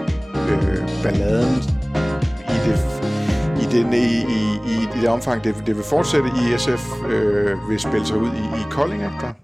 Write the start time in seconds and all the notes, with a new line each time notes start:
Already playing: G3 A#4 D#5
0.08 kick, snare, closed hi-hat
0.22 closed hi-hat
0.34 C#2 D#3 A#3 C#4 G4, open hi-hat, high bongo
0.48 closed hi-hat, high conga
0.61 G2, kick, closed hi-hat
0.75 A#1, closed hi-hat
0.88 open hi-hat
1.01 closed hi-hat
1.14 D#2, kick, snare, closed hi-hat
1.29 closed hi-hat, high conga
1.41 A#1 D#3 A#3 C#4 G4, open hi-hat, low conga
1.55 C#2, closed hi-hat
1.68 G#3 C5 F5, kick, closed hi-hat
1.82 C#2, closed hi-hat
1.95 C#3 G#3 C4 F4, snare, open hi-hat, high conga
2.09 closed hi-hat
2.22 kick, snare, closed hi-hat
2.37 closed hi-hat
2.48 G#1 C#3 G#3 C4 F4, open hi-hat, high bongo
2.63 closed hi-hat, high conga
2.76 C#3, kick, closed hi-hat
2.89 closed hi-hat
3.02 G#2, open hi-hat, high bongo
3.16 closed hi-hat
3.28 C#3 G#3 C4 F4, kick, snare, closed hi-hat
3.43 closed hi-hat, high conga
3.56 C#3, open hi-hat, low conga
3.70 closed hi-hat, high bongo
3.81 G#1 D#3 G#3 C4 G4 G#4 C5 D#5 G5, crash
4.23 G4 G#4 A#4 C5
4.64 A#4
4.77 A#4, muted clean electric guitar stroke
4.90 G4 G#4 C5
5.16 muted clean electric guitar stroke
5.97 A#1 C#3 A#3 C#4 G#4 C5 A#5
6.38 C#4 G#4 C5
6.91 muted clean electric guitar stroke
7.04 C#4 G#4 C#5
7.31 muted clean electric guitar stroke
7.84 D#2 D#3 A#3 C#4 D#4 G4 C#5 D#5 A#5
8.52 D#4 G4 C#5
9.06 muted clean electric guitar stroke
9.18 D#4 G4 C#5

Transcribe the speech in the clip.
øh, øh balladen i det, i det, i, i, i det omfang, det, det vil fortsætte i SF, øh, vil spille sig ud i, i Kolding, ikke der?